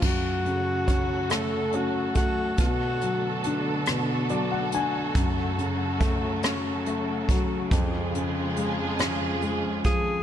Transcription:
0.01 2.54 F#2 medium
0.01 2.57 C#3 medium
0.01 2.57 F#3 soft
0.01 7.68 A3 medium
0.01 2.57 F#4 soft
0.01 1.32 F#4 medium
0.01 7.68 A4 medium
0.01 kick loud
0.01 crash medium
0.46 2.12 C#3 soft
0.46 closed hi-hat soft
0.88 1.72 C#4 soft
0.88 kick medium
0.88 closed hi-hat medium
1.30 2.14 A3 medium
1.30 1.77 A4 medium
1.30 cross-stick medium
1.30 closed hi-hat medium
1.72 2.57 C#4 soft
1.72 2.16 F#4 medium
1.72 closed hi-hat soft
2.15 2.57 A3 soft
2.15 2.56 F#4 medium
2.15 kick medium
2.15 closed hi-hat soft
2.58 3.87 B2 medium
2.58 5.13 D3 medium
2.58 5.13 B3 medium
2.58 3.52 F#4 medium
2.58 7.68 F#4 medium
2.58 kick medium
2.58 closed hi-hat medium
3.01 4.29 F#3 soft
3.01 closed hi-hat soft
3.44 4.73 D4 soft
3.44 closed hi-hat medium
3.86 5.12 B2 soft
3.86 cross-stick medium
3.86 closed hi-hat medium
4.29 5.13 F#3 soft
4.29 4.50 D5 medium
4.29 closed hi-hat soft
4.52 4.71 F#5 soft
4.72 5.15 D4 soft
4.72 5.13 G#5 medium
4.72 closed hi-hat medium
5.15 7.68 F#2 medium
5.15 10.22 C#3 medium
5.15 7.69 F#3 medium
5.15 kick loud
5.15 closed hi-hat medium
5.58 7.25 C#3 soft
5.58 closed hi-hat soft
6.00 6.86 A3 medium
6.00 kick medium
6.00 closed hi-hat medium
6.43 7.68 C#4 medium
6.43 cross-stick medium
6.43 closed hi-hat medium
6.86 7.69 A3 soft
6.86 closed hi-hat soft
7.29 7.71 F#3 medium
7.29 kick medium
7.29 closed hi-hat medium
7.71 10.22 F2 medium
7.71 10.22 F3 medium
7.71 10.22 G#3 medium
7.71 10.22 F4 medium
7.71 10.22 G#4 medium
7.71 kick loud
7.71 closed hi-hat medium
8.14 9.81 C#3 soft
8.14 closed hi-hat soft
8.57 9.41 G#3 soft
8.57 closed hi-hat medium
8.99 10.22 C#4 medium
8.99 cross-stick medium
8.99 closed hi-hat medium
9.42 10.22 G#3 soft
9.42 closed hi-hat soft
9.84 10.22 F3 soft
9.84 10.22 G#4 medium
9.84 kick medium
9.84 closed hi-hat medium

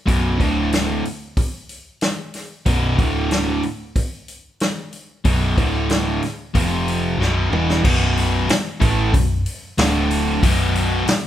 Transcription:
0.06 0.38 B0 medium
0.06 0.38 B1 medium
0.06 0.38 F#2 medium
0.06 0.38 B2 medium
0.06 kick loud
0.06 open hi-hat medium
0.39 1.00 D1 medium
0.39 1.03 D2 medium
0.39 1.03 A2 medium
0.39 1.03 D3 medium
0.39 kick loud
0.39 open hi-hat soft
0.72 snare loud
0.72 open hi-hat medium
1.05 open hi-hat soft
1.37 kick loud
1.37 open hi-hat medium
1.69 open hi-hat soft
2.01 snare loud
2.01 open hi-hat medium
2.34 snare soft
2.34 open hi-hat medium
2.66 2.96 B0 medium
2.66 2.97 B1 medium
2.66 2.97 F#2 medium
2.66 2.98 B2 medium
2.66 kick loud
2.66 open hi-hat medium
2.97 3.59 D1 medium
2.97 3.62 D2 medium
2.97 3.62 A2 medium
2.97 3.62 D3 medium
2.97 kick loud
2.97 open hi-hat soft
3.31 snare loud
3.31 open hi-hat medium
3.63 open hi-hat soft
3.96 kick medium
3.96 open hi-hat medium
4.28 open hi-hat soft
4.60 snare loud
4.60 open hi-hat medium
4.93 open hi-hat soft
5.24 5.55 B0 medium
5.24 5.56 B1 medium
5.24 5.56 F#2 medium
5.24 5.57 B2 medium
5.24 kick loud
5.24 open hi-hat medium
5.57 6.18 D1 medium
5.57 6.21 D2 medium
5.57 6.21 A2 medium
5.57 6.21 D3 medium
5.57 kick loud
5.57 open hi-hat soft
5.89 snare loud
5.89 open hi-hat medium
6.22 snare soft
6.22 open hi-hat soft
6.54 7.15 F1 medium
6.54 7.18 F2 medium
6.54 7.18 C3 medium
6.54 7.19 F3 medium
6.54 kick loud
6.54 open hi-hat medium
6.88 open hi-hat soft
7.18 7.49 B0 medium
7.18 7.50 B1 medium
7.18 7.51 F#2 medium
7.18 7.50 B2 loud
7.18 snare medium
7.51 7.82 E1 medium
7.51 7.82 E2 medium
7.51 7.83 B2 medium
7.51 7.83 E3 medium
7.51 mid tom medium
7.70 snare medium
7.83 8.45 B0 loud
7.83 8.47 B1 loud
7.83 8.47 F#2 loud
7.83 8.48 B2 loud
7.83 kick loud
7.83 crash loud
8.17 open hi-hat medium
8.48 muted picked electric bass stroke soft
8.48 muted overdriven electric guitar stroke medium
8.48 snare loud
8.48 open hi-hat medium
8.80 9.11 A1 loud
8.80 9.12 A2 medium
8.80 9.12 E3 loud
8.80 9.12 A3 loud
8.80 kick medium
8.80 open hi-hat soft
9.13 9.44 B0 medium
9.13 9.39 B1 medium
9.13 9.39 F#2 medium
9.13 kick loud
9.13 open hi-hat medium
9.46 open hi-hat medium
9.78 10.38 D1 medium
9.78 10.41 D2 medium
9.78 10.42 A2 medium
9.78 10.42 D3 loud
9.78 snare loud
9.78 open hi-hat medium
10.10 open hi-hat medium
10.42 11.03 B0 medium
10.42 11.05 B1 loud
10.42 11.06 F#2 medium
10.42 11.06 B2 loud
10.42 kick loud
10.42 open hi-hat medium
10.75 open hi-hat medium
11.06 muted overdriven electric guitar stroke medium
11.06 muted picked electric bass stroke soft
11.06 snare loud
11.06 open hi-hat medium

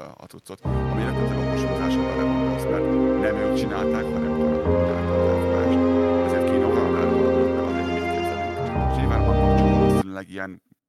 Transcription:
0.64 4.62 C2 soft
0.64 3.62 C3 soft
0.64 1.63 A#3 soft
0.64 1.13 G4 soft
0.64 2.63 D#5 soft
1.15 1.66 G#4 soft
1.66 2.15 C4 soft
1.66 3.27 C4 soft
1.66 2.67 A#4 soft
2.16 3.63 C4 soft
2.66 4.62 D#4 soft
2.66 3.65 G4 soft
2.66 4.63 A#4 soft
2.66 4.65 C5 soft
3.66 4.66 D#2 soft
3.66 4.64 A#3 soft
3.66 4.14 G4 soft
4.15 4.65 G4 soft
4.65 8.71 F2 soft
4.65 8.55 F2 medium
4.65 5.66 G#3 soft
4.65 5.16 G#4 soft
4.65 6.64 C5 medium
5.15 5.66 A#4 soft
5.65 6.68 C4 soft
5.65 7.29 C4 soft
5.65 6.17 G#4 medium
6.18 7.71 G4 medium
6.66 7.71 A#3 soft
6.66 8.71 F4 soft
6.66 8.71 G#4 soft
6.66 7.69 C5 soft
7.71 8.54 G#3 soft
7.71 8.56 F4 soft
7.71 8.56 F5 soft
8.58 10.02 C3 soft
8.63 10.02 A#3 soft
8.67 10.02 G4 soft
8.72 10.02 C2 soft
8.72 10.02 D#5 soft
8.76 10.02 A#3 soft
8.76 10.02 G4 soft
8.76 10.02 D#5 soft
9.01 9.42 G2 soft
9.26 9.68 A#3 soft
9.54 9.94 D#4 soft
9.80 10.02 G4 soft

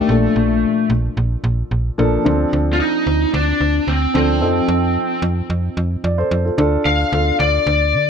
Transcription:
0.00 0.11 D#3 medium
0.00 0.86 A3 medium
0.00 0.11 A#3 medium
0.00 0.09 D4 medium
0.00 0.12 G4 medium
0.09 0.29 A#1 loud
0.09 0.88 A#2 medium
0.09 0.88 F3 medium
0.09 0.89 D4 medium
0.09 0.89 A4 medium
0.36 0.65 A#1 loud
0.90 1.10 A#1 loud
1.17 1.37 A#1 loud
1.44 1.64 A#1 loud
1.71 1.91 A#1 medium
1.98 2.18 A#1 loud
1.98 2.18 F3 medium
1.98 2.18 A#3 medium
1.98 2.19 D4 medium
1.98 2.19 A4 loud
2.25 2.46 D2 loud
2.25 3.04 F3 medium
2.25 3.04 C4 medium
2.25 3.05 D4 medium
2.25 3.05 A4 medium
2.53 2.82 D2 loud
2.73 2.80 F4 medium
2.80 3.33 D#4 loud
3.07 3.26 D2 loud
3.34 3.53 D2 loud
3.34 3.90 D4 loud
3.61 3.80 D2 medium
3.88 4.07 D2 loud
3.88 4.15 C4 medium
4.14 4.43 D2 loud
4.14 4.34 F3 medium
4.14 4.34 C4 medium
4.14 5.20 C4 medium
4.14 4.35 D4 medium
4.14 4.35 A4 medium
4.41 4.61 F2 loud
4.41 5.21 F3 medium
4.41 5.21 C4 medium
4.41 5.21 D#4 medium
4.41 5.21 A4 medium
4.68 4.98 F2 loud
5.22 5.42 F2 loud
5.50 5.69 F2 loud
5.77 5.97 F2 loud
6.04 6.24 F2 loud
6.04 6.17 D5 medium
6.18 6.43 A4 medium
6.18 6.44 C5 medium
6.31 6.51 F2 loud
6.45 6.57 F4 medium
6.45 6.58 A4 medium
6.58 6.78 D2 loud
6.58 6.98 D4 medium
6.58 6.98 F4 medium
6.58 6.98 A4 loud
6.85 7.05 D2 loud
6.85 7.39 F5 loud
7.12 7.32 D2 loud
7.12 7.91 D4 medium
7.12 7.91 F4 medium
7.12 7.92 A4 medium
7.40 7.59 D2 loud
7.40 8.09 D5 medium
7.67 7.95 D2 loud
7.94 8.09 D3 loud

